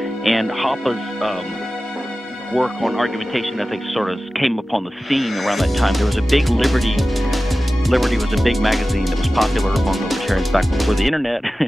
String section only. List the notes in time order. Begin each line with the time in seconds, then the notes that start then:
Already playing: G#3 E4 B4 F#5
2.82 B3 A#4
5.60 G#4 D#5 C#6
8.37 G#4 F#5
10.98 E5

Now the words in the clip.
and Hoppe's um, work on argumentation ethics sort of came upon the scene around that time. There was a big Liberty. Liberty was a big magazine that was popular among libertarians back before the internet,